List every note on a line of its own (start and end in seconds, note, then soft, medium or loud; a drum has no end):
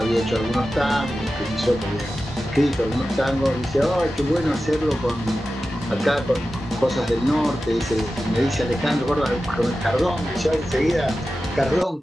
0.01 0.12 D1 loud
0.01 0.09 D5 medium
0.06 0.14 D2 medium
0.06 0.14 A2 medium
0.11 0.33 D2 medium
0.11 0.19 F5 loud
0.16 0.30 D1 medium
0.16 0.33 A2 medium
0.16 snare medium
0.16 ride medium
0.21 0.28 A5 medium
0.28 0.36 F5 loud
0.34 0.48 D1 medium
0.34 0.43 D2 medium
0.34 0.43 A2 medium
0.34 0.45 C5 loud
0.34 kick medium
0.34 ride medium
0.44 0.52 D2 medium
0.44 0.53 A2 medium
0.44 0.54 D5 medium
0.53 0.66 D1 loud
0.53 0.70 D2 medium
0.53 0.70 A2 loud
0.53 0.63 G5 loud
0.53 kick loud
0.53 ride medium
0.64 0.72 D5 medium
0.72 0.84 D1 medium
0.72 0.80 D2 medium
0.72 0.80 A2 medium
0.72 0.81 A4 loud
0.72 kick loud
0.72 ride medium
0.81 0.88 D2 medium
0.81 0.88 A2 medium
0.81 0.91 C5 medium
0.89 1.03 D1 medium
0.89 1.06 D2 medium
0.89 1.06 A2 medium
0.89 0.99 F5 loud
0.89 snare loud
0.89 ride loud
1.01 1.09 C5 loud
1.08 1.20 D1 loud
1.08 1.16 D2 medium
1.08 1.16 A2 medium
1.08 1.21 G4 loud
1.08 ride medium
1.17 1.26 D2 medium
1.17 1.26 A2 medium
1.21 1.28 A4 medium
1.27 1.39 D1 medium
1.27 1.44 D2 medium
1.27 1.43 A2 medium
1.27 1.44 D3 loud
1.27 1.44 D5 medium
1.27 kick loud
1.27 ride loud
1.44 1.57 D1 medium
1.44 1.52 D2 medium
1.44 1.52 A2 medium
1.44 1.63 D5 loud
1.44 snare soft
1.44 ride medium
1.53 1.61 D2 medium
1.53 1.61 A2 medium
1.62 1.75 D1 medium
1.62 1.79 D2 medium
1.62 1.79 A2 medium
1.62 snare loud
1.62 ride loud
1.79 1.94 G#1 medium
1.79 1.88 G#2 medium
1.79 1.89 D#3 loud
1.79 1.89 G#3 loud
1.79 kick medium
1.79 ride medium
1.90 1.99 G#2 medium
1.90 1.99 D#3 medium
1.99 2.07 D1 loud
1.99 2.07 D2 loud
1.99 kick loud
1.99 crash loud
2.07 2.16 D1 medium
2.07 2.16 D2 medium
2.18 2.26 D1 medium
2.18 2.26 D2 medium
2.18 kick medium
2.18 ride medium
2.27 2.35 D1 medium
2.27 2.36 D2 medium
2.36 2.44 D1 medium
2.36 2.46 D2 medium
2.36 snare loud
2.36 ride loud
2.45 2.53 D1 medium
2.45 2.55 D2 medium
2.55 2.80 F1 loud
2.55 2.81 F2 loud
2.55 ride medium
2.73 kick loud
2.73 ride loud
2.83 2.90 D1 medium
2.83 2.91 D2 medium
2.91 2.99 D1 loud
2.91 3.00 D2 medium
2.91 snare soft
2.91 ride medium
3.01 3.17 C2 loud
3.01 3.18 C3 loud
3.10 snare loud
3.10 ride loud
3.19 3.27 D1 medium
3.19 3.27 D2 medium
3.27 3.34 D1 medium
3.27 3.36 D2 medium
3.27 kick medium
3.27 ride medium
3.35 3.44 D1 medium
3.35 3.46 D2 medium
3.46 3.53 A1 medium
3.46 3.54 A2 loud
3.46 kick loud
3.46 ride medium
3.54 3.62 D1 medium
3.54 3.63 D2 medium
3.63 3.71 D1 medium
3.63 3.72 D2 medium
3.63 kick loud
3.63 ride medium
3.71 3.79 D1 medium
3.71 3.80 D2 medium
3.79 3.88 D1 medium
3.79 3.89 D2 medium
3.79 snare loud
3.79 ride loud
3.89 3.97 D1 loud
3.89 3.99 D2 medium
3.98 4.15 F1 medium
3.98 4.17 F2 loud
3.98 ride medium
4.17 4.25 D1 medium
4.17 4.25 D2 medium
4.17 kick loud
4.17 ride loud
4.26 4.34 D1 medium
4.26 4.35 D2 medium
4.35 4.43 D1 loud
4.35 4.44 D2 medium
4.35 ride medium
4.44 4.52 D1 loud
4.44 4.54 D2 medium
4.52 4.70 D1 medium
4.52 4.69 D2 medium
4.52 snare loud
4.52 ride loud
4.73 muted distorted electric guitar stroke medium
4.73 muted fingered electric bass stroke soft
4.73 kick medium
4.73 ride medium
4.80 4.89 D1 medium
4.80 4.90 D2 medium
4.91 4.98 A#1 loud
4.91 4.99 A#2 loud
4.91 kick loud
4.91 ride loud
4.99 5.07 A#1 medium
4.99 5.08 A#2 medium
5.10 5.16 A#1 medium
5.10 5.18 A#2 medium
5.10 kick medium
5.10 ride medium
5.17 5.25 A#1 medium
5.17 5.26 A#2 medium
5.26 5.34 A#1 medium
5.26 5.36 A#2 medium
5.26 snare loud
5.26 ride loud
5.35 5.43 A#1 medium
5.35 5.45 A#2 medium
5.44 5.69 C2 loud
5.44 5.72 C3 loud
5.44 ride medium
5.63 kick loud
5.63 ride loud
5.72 5.80 A#1 medium
5.72 5.81 A#2 medium
5.81 5.89 A#1 loud
5.81 5.91 A#2 medium
5.81 snare soft
5.81 ride medium
5.90 6.07 G2 loud
5.90 6.08 G3 medium
6.00 snare loud
6.00 ride loud
6.08 6.17 A#1 medium
6.08 6.17 A#2 medium
6.18 6.25 A#1 medium
6.18 6.27 A#2 medium
6.18 kick medium
6.18 ride medium
6.26 6.34 A#1 medium
6.26 6.36 A#2 medium
6.35 6.43 F2 loud
6.35 6.44 F3 loud
6.35 kick loud
6.35 ride loud
6.44 6.52 A#1 medium
6.44 6.53 A#2 medium
6.53 6.61 A#1 medium
6.53 6.61 A#2 medium
6.53 kick medium
6.53 ride medium
6.61 6.70 A#1 medium
6.61 6.70 A#2 medium
6.71 6.80 A#1 medium
6.71 6.80 A#2 medium
6.71 snare loud
6.71 ride loud
6.81 6.89 A#1 medium
6.81 6.90 A#2 medium
6.90 7.07 C2 loud
6.90 7.07 C3 loud
6.90 ride medium
7.07 7.16 A#1 medium
7.07 7.15 A#2 medium
7.07 kick loud
7.07 ride loud
7.16 7.25 A#1 medium
7.16 7.24 A#2 medium
7.26 7.34 A#1 loud
7.26 7.32 A#2 medium
7.26 snare soft
7.26 ride medium
7.33 7.43 A#1 loud
7.33 7.41 A#2 medium
7.42 7.61 A#1 medium
7.42 7.57 A#2 medium
7.42 snare loud
7.42 ride loud
7.61 muted distorted electric guitar stroke medium
7.61 muted fingered electric bass stroke soft
7.61 kick medium
7.61 ride medium
7.71 7.80 A#1 medium
7.71 7.79 A#2 medium
7.80 7.89 F1 loud
7.80 7.88 F2 loud
7.80 kick loud
7.80 crash loud
7.89 7.98 F1 medium
7.89 7.96 F2 medium
7.97 8.07 F1 loud
7.97 8.05 F2 medium
7.97 kick medium
7.97 ride medium
8.06 8.16 F1 medium
8.06 8.15 F2 medium
8.16 8.25 F1 medium
8.16 8.24 F2 medium
8.16 snare loud
8.16 ride loud
8.25 8.34 F1 medium
8.25 8.33 F2 medium
8.34 8.60 G1 loud
8.34 8.61 G2 loud
8.34 ride medium
8.54 kick loud
8.54 ride loud
8.62 8.71 F1 medium
8.62 8.70 F2 medium
8.71 8.81 F1 medium
8.71 8.80 F2 medium
8.71 snare soft
8.71 ride medium
8.79 8.98 D#2 loud
8.79 8.97 D#3 medium
8.90 snare loud
8.90 ride loud
8.98 9.07 F1 medium
8.98 9.06 F2 medium
9.08 9.16 F1 medium
9.08 9.16 F2 medium
9.08 kick medium
9.08 ride medium
9.17 9.26 F1 medium
9.17 9.25 F2 medium
9.25 9.34 C2 loud
9.25 9.34 C3 loud
9.25 kick loud
9.25 ride loud
9.35 9.44 F1 medium
9.35 9.43 F2 medium
9.44 9.53 F1 medium
9.44 9.52 F2 medium
9.44 kick medium
9.44 ride medium
9.53 9.62 F1 medium
9.53 9.60 F2 medium
9.62 9.71 F1 medium
9.62 9.70 F2 medium
9.62 snare loud
9.62 ride loud
9.72 9.80 F1 medium
9.72 9.80 F2 medium
9.81 9.97 G1 loud
9.81 9.98 G2 loud
9.81 ride medium
9.99 10.07 F1 medium
9.99 10.07 F2 medium
9.99 kick loud
9.99 ride loud
10.07 10.16 F1 medium
10.07 10.16 F2 medium
10.16 10.25 F1 medium
10.16 10.26 F2 medium
10.16 snare soft
10.16 ride medium
10.25 10.34 F1 loud
10.25 10.33 F2 medium
10.34 10.51 F1 medium
10.34 10.49 F2 medium
10.34 snare loud
10.34 ride loud
10.53 muted distorted electric guitar stroke medium
10.53 muted fingered electric bass stroke soft
10.53 kick medium
10.53 ride medium
10.62 10.71 F1 loud
10.62 10.71 F2 medium
10.71 10.80 D1 loud
10.71 10.79 D2 loud
10.71 kick loud
10.71 ride loud
10.81 10.89 D1 medium
10.81 10.89 D2 medium
10.90 10.97 D1 medium
10.90 10.98 D2 medium
10.90 kick medium
10.90 ride medium
10.98 11.06 D1 medium
10.98 11.07 D2 medium
11.06 11.15 D1 medium
11.06 11.16 D2 medium
11.06 snare loud
11.06 ride loud
11.16 11.25 D1 medium
11.16 11.25 D2 medium
11.25 11.51 F1 loud
11.25 11.52 F2 loud
11.25 ride medium
11.44 kick loud
11.44 ride loud
11.53 11.62 D1 medium
11.53 11.62 D2 medium
11.62 11.69 D1 loud
11.62 11.71 D2 medium
11.62 snare soft
11.62 ride medium
11.70 11.83 C2 loud
11.70 11.83 C3 medium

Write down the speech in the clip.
había hecho algunos tangos, que sé yo, que había escrito algunos tangos, dice, ay, qué bueno hacerlo con acá con cosas del norte, dice, y me dice Alejandro Córdoba con el cardón, y yo enseguida, cardón,